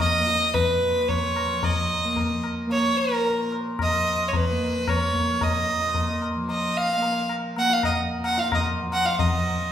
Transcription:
Already playing: tanpura A#2 F3 A#3
0.00 violin D#5
0.19 tanpura A#3
0.27 tabla te
0.54 violin B4, tabla tin, tabla ge
0.81 tanpura A#2
1.09 violin C#5, tabla tin, tabla ge
1.36 tabla na
1.43 tanpura F3
1.63 violin D#5, tabla tin, tabla ge
2.04 tanpura A#3
2.17 tabla tin, tabla ge
2.44 tabla na
2.67 tanpura A#3, tabla tin
2.72 violin C#5
2.97 violin A#4
3.25 tanpura A#2, tabla tin
3.52 tabla na
3.79 violin D#5, tabla na, tabla ge
3.89 tanpura F3
4.28 violin C#5
4.33 violin B4, tabla tin, tabla ge
4.50 tanpura A#3
4.88 violin C#5, tabla na, tabla ge
5.11 tanpura A#3, tabla ge
5.41 violin D#5, tabla tin, tabla ge
5.73 tanpura A#2
5.95 tabla tin, tabla ge
6.22 tabla na
6.36 tanpura F3
6.49 violin D#5, tabla tin
6.78 violin F5
6.97 tanpura A#3
7.02 tabla tin
7.29 tabla na
7.56 tanpura A#3, violin F#5, tabla na
7.70 violin F5, tabla te
7.83 violin D#5, tabla na, tabla ge
8.19 tanpura A#2
8.24 violin F#5, tabla na
8.38 violin F5, tabla te
8.52 violin D#5, tabla na, tabla ge
8.81 tanpura F3
8.92 violin F#5, tabla na
9.05 violin F5, tabla te
9.19 tanpura F3, violin D#5, tabla tin, tabla ge

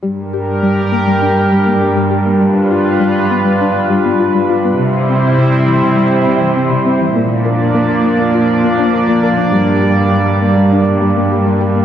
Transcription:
0.03 cello section G2, synth pluck G3, analog synth pad G3 D4 G4 A#4
0.33 synth pluck G4
0.63 synth pluck G3
0.92 synth pluck A#3
1.07 synth pluck G3
1.22 synth pluck D4
1.52 synth pluck G3
1.67 synth pluck A#3
1.81 synth pluck G4
1.96 synth pluck G3
2.10 synth pluck G4
2.25 synth pluck A#3
2.41 synth pluck G3, analog synth pad F4 B4
2.71 synth pluck F4
3.00 synth pluck G3
3.30 synth pluck B3
3.45 synth pluck G3
3.61 synth pluck D4
3.90 synth pluck G3
4.05 synth pluck B3
4.19 synth pluck F4
4.34 synth pluck G3
4.49 synth pluck F4
4.64 synth pluck B3
4.77 synth pluck C3, cello section C3, analog synth pad G3 C4 E4 C5
5.09 synth pluck C4
5.38 synth pluck C3
5.68 synth pluck E3
5.82 synth pluck C3
5.97 synth pluck G3
6.27 synth pluck C3
6.41 synth pluck E3
6.56 synth pluck C4
6.71 synth pluck C3
6.86 synth pluck C4
7.01 synth pluck E3
7.15 cello section A#2, analog synth pad F3 A#3 D4 D5, synth pluck A#3
7.45 synth pluck A#4
7.74 synth pluck A#3
8.05 synth pluck D4
8.19 synth pluck A#3
8.34 synth pluck F4
8.64 synth pluck A#3
8.78 synth pluck D4
8.93 synth pluck A#4
9.08 synth pluck A#3
9.23 synth pluck A#4
9.37 synth pluck D4
9.52 cello section G2, synth pluck G3, analog synth pad G3
9.82 synth pluck G4
10.12 synth pluck G3
10.42 synth pluck A#3
10.57 synth pluck G3
10.72 synth pluck D4
11.02 synth pluck G3
11.16 synth pluck A#3
11.32 synth pluck G4
11.46 synth pluck G3
11.61 synth pluck G4
11.75 synth pluck A#3

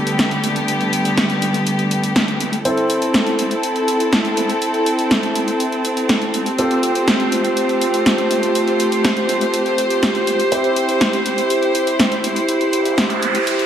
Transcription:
Already playing: string section D3 G3 A3 B3 G4, grand piano D4 G4 A4 B4
0.07 closed hi-hat
0.19 snare, closed hi-hat
0.31 closed hi-hat
0.44 closed hi-hat
0.56 closed hi-hat
0.68 closed hi-hat
0.81 closed hi-hat
0.93 closed hi-hat
1.05 closed hi-hat
1.17 snare, closed hi-hat
1.30 closed hi-hat
1.42 closed hi-hat
1.54 closed hi-hat
1.67 closed hi-hat
1.79 closed hi-hat
1.91 closed hi-hat
2.04 closed hi-hat
2.16 snare, closed hi-hat
2.28 closed hi-hat
2.40 closed hi-hat
2.53 closed hi-hat
2.65 grand piano C4 E4 A4 C5, string section C4 E4 A4, closed hi-hat
2.77 closed hi-hat
2.90 closed hi-hat
3.02 closed hi-hat
3.14 snare, closed hi-hat
3.27 closed hi-hat
3.39 closed hi-hat
3.51 closed hi-hat
3.63 closed hi-hat
3.76 closed hi-hat
3.88 closed hi-hat
4.00 closed hi-hat
4.13 snare, closed hi-hat
4.25 closed hi-hat
4.37 closed hi-hat
4.49 closed hi-hat
4.62 closed hi-hat
4.74 closed hi-hat
4.86 closed hi-hat
4.99 closed hi-hat
5.11 snare, closed hi-hat
5.23 closed hi-hat
5.35 closed hi-hat
5.48 closed hi-hat
5.60 closed hi-hat
5.72 closed hi-hat
5.85 closed hi-hat
5.97 closed hi-hat
6.09 snare, closed hi-hat
6.22 closed hi-hat
6.34 closed hi-hat
6.46 closed hi-hat
6.58 string section A3 F4 G4 C5, grand piano C4 F4 G4 A4, closed hi-hat
6.71 closed hi-hat
6.83 closed hi-hat
6.95 closed hi-hat
7.08 snare, closed hi-hat
7.20 closed hi-hat
7.32 closed hi-hat
7.45 closed hi-hat
7.57 closed hi-hat
7.69 closed hi-hat
7.81 closed hi-hat
7.94 closed hi-hat
8.06 snare, closed hi-hat
8.18 closed hi-hat
8.31 closed hi-hat
8.43 closed hi-hat
8.55 closed hi-hat
8.68 closed hi-hat
8.80 closed hi-hat
8.92 closed hi-hat
9.05 snare, closed hi-hat
9.17 closed hi-hat
9.29 closed hi-hat
9.41 closed hi-hat
9.54 closed hi-hat
9.66 closed hi-hat
9.78 closed hi-hat
9.90 closed hi-hat
10.03 snare, closed hi-hat
10.15 closed hi-hat
10.27 closed hi-hat
10.40 closed hi-hat
10.52 grand piano C4 E4 G4 C5, string section E4, closed hi-hat
10.64 closed hi-hat
10.76 closed hi-hat
10.89 closed hi-hat
11.01 snare, closed hi-hat
11.13 closed hi-hat
11.26 closed hi-hat
11.38 closed hi-hat
11.50 closed hi-hat
11.63 closed hi-hat
11.75 closed hi-hat
11.87 closed hi-hat
11.99 snare, closed hi-hat
12.12 closed hi-hat
12.24 closed hi-hat
12.36 closed hi-hat
12.49 closed hi-hat, noise sweep
12.61 closed hi-hat
12.73 closed hi-hat
12.85 closed hi-hat
12.98 snare, closed hi-hat
13.10 closed hi-hat
13.22 closed hi-hat
13.35 closed hi-hat
13.47 closed hi-hat
13.59 closed hi-hat

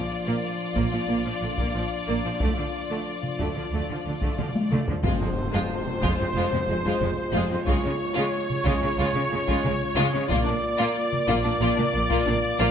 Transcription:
Already playing: french horn section F3 D4, violin section F4 D5
0.26 cello section A#2, viola section A#3
0.76 double bass section A#1, cello section A#2, viola section A#3, taiko
0.92 cello section A#2, viola section F3
1.08 double bass section A#1, cello section A#2, viola section A#3
1.25 cello section A#2, viola section F3
1.42 double bass section A#1, cello section A#2, viola section D3
1.58 cello section A#2, viola section A#3, taiko
1.74 double bass section A#1, cello section A#2, viola section F3
2.07 double bass section A#1, cello section A#2, viola section A#3
2.25 cello section A#2, viola section F3
2.40 double bass section D2, cello section D3, french horn section F3, viola section A3, taiko
2.57 cello section D3, viola section F3
2.90 cello section D3, viola section A3
3.23 taiko mid
3.39 double bass section D2, cello section D3, viola section A3, taiko
3.56 cello section D3, viola section F3
3.72 double bass section D2, cello section D3, viola section A3
3.90 cello section D3, viola section F3, taiko mid
4.05 double bass section D2, cello section D3, viola section D3
4.22 cello section D3, viola section A3, taiko
4.38 double bass section D2, cello section D3, viola section F3, taiko mid
4.55 taiko high
4.71 double bass section D2, cello section D3, viola section A3, taiko mid
4.87 cello section D3, viola section F3, taiko low
5.04 double bass section F1, cello section F2, french horn section G#3 F4, viola section G#3, violin section F4 C5, trumpet section C5, taiko, tam-tam, impact
5.21 cello section F2, viola section G#3, violin section C4
5.53 cello section F2, viola section G#3, violin section F4
5.87 taiko mid
6.02 double bass section F1, cello section F2, viola section G#3, violin section F4, taiko
6.19 cello section F2, viola section G#3, violin section C4
6.35 double bass section F1, cello section F2, viola section G#3, violin section F4
6.52 cello section F2, viola section G#3, violin section C4, taiko mid
6.69 double bass section F1, cello section F2, violin section G#3, viola section G#3
6.85 cello section F2, viola section G#3, violin section F4, taiko
7.00 double bass section F1, cello section F2, viola section G#3, violin section C4, taiko mid
7.33 double bass section F1, cello section F2, viola section G#3, violin section F4
7.50 cello section F2, viola section G#3, violin section C4
7.66 double bass section C#2, cello section C#3, viola section G#3, violin section F4 C#5, trumpet section C#5, taiko
7.83 cello section C#3, viola section G#3, violin section C#4
8.14 cello section C#3, violin section F4
8.18 viola section G#3
8.50 taiko mid
8.64 double bass section C#2, cello section C#3, viola section G#3, violin section F4, taiko
8.79 cello section C#3, violin section C#4
8.84 viola section G#3
8.97 double bass section C#2, cello section C#3, viola section G#3, violin section F4
9.13 cello section C#3, viola section G#3, violin section C#4, taiko mid
9.30 double bass section C#2, cello section C#3, violin section G#3, viola section G#3
9.47 cello section C#3, viola section G#3, violin section F4, taiko
9.64 double bass section C#2, cello section C#3, viola section G#3, violin section C#4, taiko mid
9.95 double bass section C#2, cello section C#3, viola section G#3, violin section F4
10.13 cello section C#3, viola section G#3, violin section C#4
10.28 double bass section A#1, cello section A#2, viola section A#3, french horn section A#3 F4, violin section F4 D5, trumpet section D5, taiko
10.45 cello section A#2, viola section A#3, violin section D4
10.78 cello section A#2, viola section A#3, violin section F4
11.13 taiko mid
11.28 double bass section A#1, cello section A#2, viola section A#3, violin section F4, taiko
11.44 cello section A#2, viola section A#3, violin section D4
11.61 double bass section A#1, cello section A#2, viola section A#3, violin section F4
11.76 cello section A#2, viola section A#3, violin section D4, taiko mid
11.92 double bass section A#1, cello section A#2, violin section A#3, viola section A#3
12.09 cello section A#2, viola section A#3, violin section F4, taiko
12.26 double bass section A#1, cello section A#2, viola section A#3, violin section D4, taiko mid
12.59 double bass section A#1, cello section A#2, viola section A#3, violin section F4

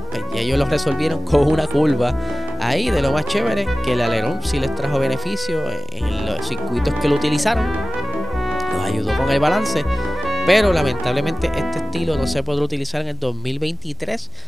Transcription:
0.02 trumpet A#4, davul high
0.10 tuba B1, trumpet B4, davul high
0.22 trumpet C#5
0.30 euphonium G3, trombone E4, davul high
0.40 trumpet B4
0.49 tuba B1, trumpet F#4, davul low
0.63 davul high
0.70 euphonium F#3, trombone D4, davul high
0.83 davul high
0.90 tuba F#2, davul high
1.10 euphonium F#3, trombone D4, davul high
1.29 tuba E2, trumpet E4, davul low
1.40 trumpet F#4, davul high
1.44 euphonium G3, trumpet E4 F#4
1.49 trombone E4, davul high
1.59 trumpet G4, davul high
1.67 tuba B1, trumpet A#4, davul high
1.78 trumpet B4
1.89 euphonium G3, trombone E4, davul high
1.98 trumpet A#4
2.06 tuba B1, flugelhorn B3, trumpet E4, davul low
2.21 davul high
2.28 euphonium F#3, trombone D4, davul high
2.41 davul high
2.48 tuba B1, davul high
2.60 davul high
2.68 euphonium F#3, trombone D4, davul high
2.85 tuba E2, flugelhorn E4, trumpet G4, davul low
2.96 flugelhorn F#4, trumpet A#4, davul high
3.07 euphonium G3, trombone E4, davul high
3.14 flugelhorn G4, trumpet B4
3.19 davul high
3.25 tuba C#2, flugelhorn G4, trumpet C#5, davul high
3.35 flugelhorn B4
3.39 trumpet D5
3.46 euphonium G3, trombone E4, davul high
3.64 tuba B1, flugelhorn F#4, trumpet B4, davul low
3.75 flugelhorn A#4, trumpet C#5, davul high
3.85 euphonium F#3, trombone D4, davul high
3.94 flugelhorn B4, trumpet D5
3.98 davul high
4.04 tuba B1, flugelhorn B4, trumpet E5, davul high
4.14 flugelhorn D5, trumpet F#5
4.25 euphonium F#3, trombone D4, davul high
4.41 tuba E2, flugelhorn E4, trumpet G4, davul low
4.46 flugelhorn B3
4.54 flugelhorn E4, trumpet G4, davul high
4.59 flugelhorn F#4, trumpet G4 A#4
4.63 euphonium G3, trombone E4, flugelhorn E4, davul high
4.74 flugelhorn F#4, trumpet A#4, davul high
4.82 tuba B1, flugelhorn G4, trumpet B4, davul high
4.93 flugelhorn F#4, trumpet A#4
5.01 euphonium G3, trombone E4, flugelhorn G4, trumpet B4, davul high
5.13 flugelhorn F#4, trumpet A#4
5.22 trumpet B4
6.00 tuba E2, flugelhorn B3, trumpet D4, davul low
6.10 flugelhorn C#4, trumpet E4, davul high
6.19 euphonium G3, trombone E4, davul high
6.29 flugelhorn D4, trumpet F#4, davul high
6.36 tuba B1, flugelhorn E4, trumpet G4, davul high
6.47 flugelhorn F#4, trumpet A#4
6.58 euphonium G3, trombone E4, davul high
6.67 flugelhorn E4, trumpet G4
6.75 tuba B1, flugelhorn B3, trumpet D4, davul low
6.83 flugelhorn A#3, trumpet C#4
6.88 trumpet D4, davul high
6.92 flugelhorn B3
6.96 euphonium F#3, trombone D4, davul high
7.07 davul high
7.16 tuba D2, davul high
7.35 euphonium F#3, trombone D4, davul high
7.54 tuba E2, flugelhorn B3, trumpet F#4, davul low
7.65 flugelhorn E4, trumpet G4, davul high
7.74 euphonium G3, trombone E4, davul high
7.84 flugelhorn F#4, trumpet A#4, davul high
7.93 tuba B1, flugelhorn G4, trumpet B4, davul high
8.03 trumpet C#5
8.07 flugelhorn A#4
8.12 euphonium G3, trombone E4, davul high
8.23 flugelhorn G4, trumpet B4 C#5
8.28 tuba B1, trumpet F#4 B4, flugelhorn A#4
8.33 flugelhorn D4, davul low
8.51 euphonium F#3, trombone D4, davul high
8.63 davul high
8.71 tuba F#2, davul high
8.81 davul high
8.89 euphonium F#3, trombone D4, davul high
9.00 davul high
9.08 tuba E2, flugelhorn E4, trumpet G4, davul low
9.18 flugelhorn G4, trumpet B4, davul high
9.28 euphonium G3, trombone E4, davul high
9.39 flugelhorn A#4, trumpet C#5, davul high
9.46 tuba C2, flugelhorn G4, trumpet B4, davul high
9.58 flugelhorn A#4, trumpet C#5
9.66 euphonium G3, trombone E4, davul high
9.77 flugelhorn B4, trumpet D5
9.85 tuba B1, flugelhorn F#4, trumpet C#5, davul low
9.96 flugelhorn G4, trumpet B4, davul high
10.04 euphonium F#3, trombone D4, davul high
10.15 flugelhorn B4, trumpet D5, davul high
10.22 tuba F#2, flugelhorn F#4, trumpet C#5, davul high
10.42 euphonium F#3, trombone D4
10.61 tuba E2, flugelhorn B3, trumpet F#4, davul low
10.72 flugelhorn E4, trumpet G4, davul high
10.79 euphonium G3, trombone B3, davul high
10.92 flugelhorn F#4, trumpet A#4, davul high
10.99 tuba B1, trumpet F#4, davul high
11.04 flugelhorn B3
11.11 flugelhorn E4, trumpet G4
11.19 euphonium G3, trombone B3, flugelhorn E4, trumpet G4
11.31 flugelhorn D4, trumpet F#4
11.37 tuba E2, trumpet E4, davul low
11.41 flugelhorn B3
11.56 euphonium G3, trombone B3, davul high
11.69 davul high
11.75 tuba F#2, davul high
11.88 davul high
11.94 tuba E2, euphonium G3, trombone B3, davul high
12.06 davul high
12.12 tuba E2, euphonium G3, trombone B3, flugelhorn B3, trumpet E4, davul low

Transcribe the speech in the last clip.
pues ellos lo resolvieron con una curva ahí de lo más chévere, que el alerón sí les trajo beneficio en los circuitos que lo utilizaron, los ayudó con el balance pero lamentablemente este estilo no se podrá utilizar en el 2023.